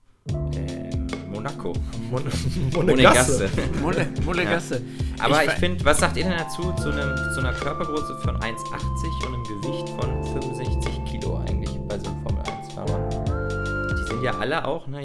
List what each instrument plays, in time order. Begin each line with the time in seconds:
0.26 tine electric piano D3 A3, kick, closed hi-hat
0.30 fingered electric bass D2, tine electric piano C4 F4
0.34 tine electric piano E5
0.53 closed hi-hat
0.68 closed hi-hat
0.92 kick, closed hi-hat
1.09 cross-stick, closed hi-hat
1.35 closed hi-hat
1.48 closed hi-hat
1.74 kick, closed hi-hat
1.93 closed hi-hat
2.17 closed hi-hat
2.31 fingered electric bass E2, closed hi-hat
2.56 closed hi-hat
2.72 cross-stick, closed hi-hat
2.96 fingered electric bass D2, closed hi-hat
3.14 fingered electric bass D#2, closed hi-hat
3.38 closed hi-hat
3.50 tine electric piano D3 A3 C4, kick, closed hi-hat
3.54 fingered electric bass D2, tine electric piano F4 G4
3.77 closed hi-hat
3.93 closed hi-hat
4.16 kick, closed hi-hat
4.34 closed hi-hat
4.38 cross-stick
4.60 closed hi-hat
4.73 closed hi-hat
4.99 kick, closed hi-hat
5.17 closed hi-hat
5.42 closed hi-hat
5.56 fingered electric bass F2, closed hi-hat
5.80 kick, closed hi-hat
5.96 fingered electric bass E2, cross-stick, closed hi-hat
6.21 tine electric piano E5 A5, closed hi-hat
6.38 tine electric piano G5 C6, closed hi-hat
6.62 fingered electric bass D#2, tine electric piano E5 A5, closed hi-hat
6.77 fingered electric bass D2, tine electric piano D3 A3 E4 F4, flute F6, kick, closed hi-hat
6.81 tine electric piano B4
6.87 tine electric piano C5
7.02 closed hi-hat
7.17 closed hi-hat
7.40 kick, closed hi-hat
7.58 flute D6, cross-stick, closed hi-hat
7.84 closed hi-hat
7.97 closed hi-hat
8.01 muted fingered electric bass stroke
8.23 fingered electric bass A#1, kick, closed hi-hat
8.42 flute C6, closed hi-hat
8.65 closed hi-hat
8.80 fingered electric bass C2, flute C6, closed hi-hat
9.04 closed hi-hat
9.21 cross-stick, closed hi-hat
9.45 closed hi-hat
9.61 tine electric piano D3 A3 E4 F4, flute A5, closed hi-hat
9.65 tine electric piano C5
9.87 closed hi-hat
10.01 fingered electric bass D2, tine electric piano D3 A3 E4 F4 G4, kick, closed hi-hat
10.26 closed hi-hat
10.42 closed hi-hat
10.65 fingered electric bass C2, kick, closed hi-hat
10.82 cross-stick, closed hi-hat
11.08 closed hi-hat
11.22 fingered electric bass A#1, closed hi-hat
11.48 kick, closed hi-hat
11.66 fingered electric bass C2, closed hi-hat
11.90 closed hi-hat
12.04 fingered electric bass D2, tine electric piano A5, closed hi-hat
12.29 kick, closed hi-hat
12.45 tine electric piano G5, cross-stick, closed hi-hat
12.70 closed hi-hat
12.85 fingered electric bass G#1, tine electric piano D3 A3 F4 E5 F5, closed hi-hat
12.89 tine electric piano C5
13.11 closed hi-hat
13.25 fingered electric bass G1, tine electric piano G3 D4 F4 A4, flute F6, kick, closed hi-hat
13.29 tine electric piano C5
13.50 closed hi-hat
13.66 closed hi-hat
13.89 kick, closed hi-hat
14.07 flute D6, cross-stick, closed hi-hat
14.32 closed hi-hat